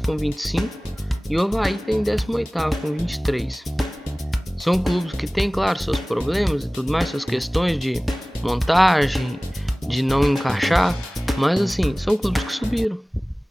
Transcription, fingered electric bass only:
\new Staff \with { instrumentName = "Fingered electric bass" } { \clef bass \time 4/4 \key bes \lydian \tempo 4 = 112 r16 g,,16 r16 g,,16 r8 f,,16 g,,16 r16 g,,16 r16 g,,16 r8 d,16 d,16 | r16 d,16 r16 d,16 r8 a,,16 d,16 r16 c,16 r16 d,16 r8 d,16 d,16 | r16 f,,16 r16 f,,16 r8 c,16 f,,16 r16 f,,16 r16 f,,16 r8 c,16 c,16 | r16 bes,,16 r16 bes,,16 r8 bes,16 bes,,16 r16 f,,16 r16 bes,,16 r8 bes,,16 bes,,16 |
r16 g,,16 r16 g,,16 r8 f,,16 g,,16 r16 d,16 r16 g,,16 r8 g,16 g,16 | r16 bes,,16 r16 bes,,16 r8 bes,16 bes,,16 r16 f,,16 r16 bes,,16 r8 bes,,16 bes,,16 | }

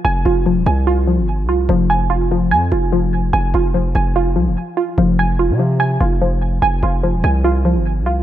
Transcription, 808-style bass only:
\new Staff \with { instrumentName = "808-style bass" } { \clef bass \time 4/4 \key f \minor \tempo 4 = 146 f,,8 f,,8. ees,,16 c,4~ c,16 g,,8~ g,,32 c,8~ c,32 | f,,2 f,8 f,,4. | f,,8 f,,4 f,,4 c,16 f,,16 r4 | f,,4~ f,,16 c4~ c16 f,,4. |
f,,8 f,,8. ees,,16 c,4~ c,16 g,,8~ g,,32 c,8~ c,32 | }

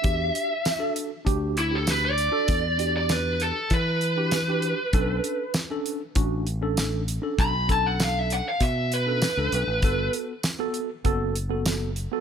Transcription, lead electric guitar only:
\new Staff \with { instrumentName = "Lead electric guitar" } { \time 4/4 \key b \minor \tempo 4 = 98 e''4. r4 e'16 a'16 b'16 d''8.~ | d''8. d''16 b'8 a'8 b'2~ | b'4 r2. | b''8 a''16 fis''16 eis''16 e''16 fis''16 eis''16 e''8 b'4.~ |
b'8 r2. r8 | }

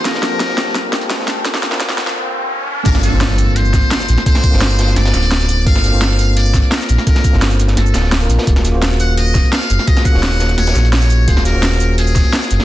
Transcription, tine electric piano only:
\new Staff \with { instrumentName = "Tine electric piano" } { \time 4/4 \key g \minor \tempo 4 = 171 <bes c' d' f' a'>8. <bes c' d' f' c''>2.~ <bes c' d' f' c''>16 | <bes c' d' f' a'>8. <bes c' d' f' c''>2.~ <bes c' d' f' c''>16 | <bes c' d' f' a'>8. <bes c' d' f' c''>2.~ <bes c' d' f' c''>16 | <bes c' d' f' a'>8. <bes c' d' f' c''>2.~ <bes c' d' f' c''>16 |
<bes c' d' f' a'>8. <bes c' d' f' c''>2.~ <bes c' d' f' c''>16 | <bes c' d' f' a'>8. <bes c' d' f' c''>2~ <bes c' d' f' c''>8 <bes c' d' f' bes'>8. | <bes des' f' ges' aes'>8. <bes des' f' ges' c''>2.~ <bes des' f' ges' c''>16 | <bes des' f' ges' aes'>8. <bes des' ees' ges' des''>2.~ <bes des' ees' ges' des''>16 |
<bes des' f' ges' aes'>8. <bes des' f' ges' c''>2.~ <bes des' f' ges' c''>16 | }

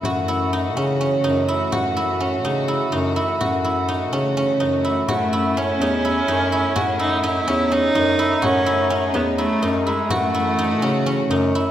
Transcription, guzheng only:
\new Staff \with { instrumentName = "Guzheng" } { \time 7/8 \key fis \dorian \tempo 4 = 125 fis'8 e'8 dis'8 cis'8 cis'8 dis'8 e'8 | fis'8 e'8 cis'8 dis'8 e'8 dis'8 e'8 | fis'8 e'8 dis'8 cis'8 cis'8 dis'8 e'8 | fis'8 e'8 cis'8 dis'8 e'8 dis'8 e'8 |
fis'8 e'8 dis'8 cis'8 cis'8 dis'8 e'8 | fis'8 e'8 cis'8 dis'8 e'8 dis'8 e'8 | fis'8 e'8 dis'8 cis'8 cis'8 dis'8 e'8 | }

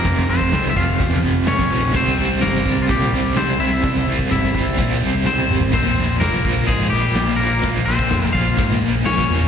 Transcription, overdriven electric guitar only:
\new Staff \with { instrumentName = "Overdriven electric guitar" } { \clef bass \time 4/4 \key c \phrygian \tempo 4 = 126 <f, c f>8 <f, c f>8 <f, c f>8 <f, c f>8 <f, c f>8 <f, c f>8 <f, c f>8 <f, c f>8 | <c g c'>8 <c g c'>8 <c g c'>8 <c g c'>8 <c g c'>8 <c g c'>8 <c g c'>8 <c g c'>8 | <c g c'>8 <c g c'>8 <c g c'>8 <c g c'>8 <c g c'>8 <c g c'>8 <c g c'>8 <c g c'>8 | <bes, f bes>8 <bes, f bes>8 <bes, f bes>8 <bes, f bes>8 <bes, f bes>8 <bes, f bes>8 <bes, f bes>8 <bes, f bes>8 |
<bes, f bes>8 <bes, f bes>8 <bes, f bes>8 <bes, f bes>8 <bes, f bes>8 <bes, f bes>8 <bes, f bes>8 <bes, f bes>8 | }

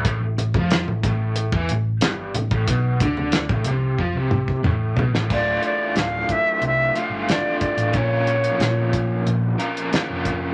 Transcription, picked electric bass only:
\new Staff \with { instrumentName = "Picked electric bass" } { \clef bass \time 4/4 \key a \minor \tempo 4 = 91 a,,16 a,,16 a,,16 f,8 a,,16 a,,8. e,16 a,,8 g,,8 a,,16 a,,16 | b,,8 d,8. a,,16 c,8 f,16 c,8. a,,8 b,,16 a,,16 | d,,8 r8 d,,8 r8 c,8 r16 g,,8 r8 a,,16 | bes,,4 bes,4 bes,,8 r8. f,,8. | }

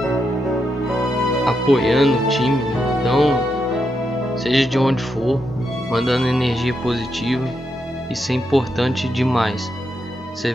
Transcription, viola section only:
\new Staff \with { instrumentName = "Viola section" } { \clef bass \time 3/4 \key e \major \tempo 4 = 70 << { dis'2 e'4 | e'2 dis'8. r16 | e'2. | dis'2. | } \\ { fis8 a8 gis8 fis8 a4 | gis2 fis8. r16 | e16 gis16 e16 gis16 e16 gis16 e16 gis16 e16 gis16 e16 gis16 | dis16 fis16 a16 fis16 dis16 fis16 a16 fis16 dis16 fis16 a16 fis16 | } >> }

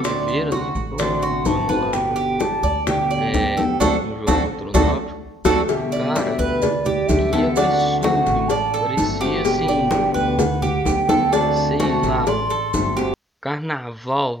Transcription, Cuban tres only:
\new Staff \with { instrumentName = "Cuban tres" } { \time 4/4 \key g \major \tempo 4 = 128 d'4 fis'4 d'8 fis'4 b'8~ | b'8 g'4 d''8 g'8 d''4 a'8 | <d' fis' a'>8 r8 <d' fis' a'>8 r8 <d' fis' a'>8 r4 <d' fis' a'>8 | r8 d''4 b'4 g'4 a'8 |
d'4 fis'4 d''8 a'4 g'8~ | g'8 d''4 b'4 g'4 a'8 | d'4 fis'4 d''8 a'4 g'8 | }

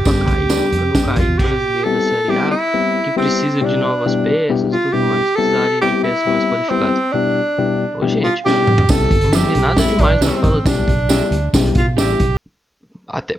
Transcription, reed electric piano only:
\new Staff \with { instrumentName = "Reed electric piano" } { \time 4/4 \key c \major \tempo 4 = 136 <g b d' g'>8 r8 <g b d' g'>8 r8 <g b d' g'>8 r4. | <g b c' e' g'>8 r8 <g b c' e' g'>8 r8 <g b c' e' g'>8 r8 <g b c' e' g'>8 r8 | <b, g b d' e' g'>8 r8 <b, g b d' e' g'>8 r8 <b, g b d' e' g'>8 r8 <b, g b d' e' g'>8 r8 | <g b c' e' g'>8 r8 <g b c' e' g'>8 r8 <g b c' e' g'>8 r8 <g b c' e' g'>8 r8 |
<b, g b d' e' g'>8 r8 <b, g b d' e' g'>8 r8 <b, g b d' e' g'>8 r8 <b, g b d' e' g'>8 r8 | <g b c' e' g'>8 r8 <g b c' e' g'>8 r8 <g b c' e' g'>8 r8 <g b c' e' g'>8 r8 | <g b d' e' g'>8 r8 <g b d' e' g'>8 r8 <g b d' e' g'>8 r8 <g b d' e' g'>8 r8 | }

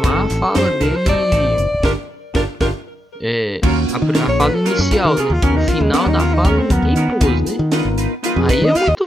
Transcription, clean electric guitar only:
\new Staff \with { instrumentName = "Clean electric guitar" } { \time 7/8 \key g \minor \tempo 4 = 117 <fis c' ees' a'>8 r8 <fis c' ees' a'>8 <c' ees' a'>8 <fis c' ees' a'>8 <c' ees' a'>8 r8 | <d' f' g'>8 r8 <d' f' g'>8 <d' f' g'>8 r4. | \key ees \minor <ges des' f' bes'>8 r8 <ges des' f' bes'>8 <des' f' bes'>8 <ges des' f' bes'>8 <des' f' bes'>8 <ges des' f' bes'>8 | <ces' des' ges' bes'>8 r8 <ces' des' ges' bes'>8 <des' ges' bes'>8 <ces' des' ges' bes'>8 <des' ges' bes'>8 <ces' des' ges' bes'>8 |
<aes ees' f' ces''>8 r8 <aes ees' f' ces''>8 <ees' f' ces''>8 <aes ees' f' ces''>8 <ees' f' ces''>8 <aes ees' f' ces''>8 | }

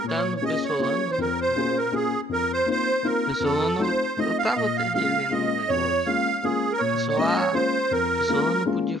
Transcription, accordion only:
\new Staff \with { instrumentName = "Accordion" } { \time 3/4 \key bes \minor \tempo 4 = 160 des''8. des''16 ees''8 des''8 des''8. c''16 | bes'8 c''4 bes'8 aes'8. r16 | bes'8 c''8 c''4 bes'4 | a'4 c''4 ees''8 f''8 |
ees''8 f''8 f''4 ees''4 | des''4 f''4 aes'8. bes'16 | des''8. des''16 ees''8 des''8 c''4 | bes'2 r4 | }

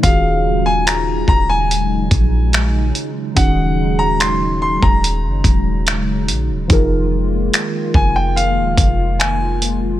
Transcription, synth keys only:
\new Staff \with { instrumentName = "Synth keys" } { \time 4/4 \key ees \major \tempo 4 = 72 <ees des' f' ges' aes'>1 | <ees des' ees' ges' aes'>1 | <f ees' f' aes' bes'>1 | }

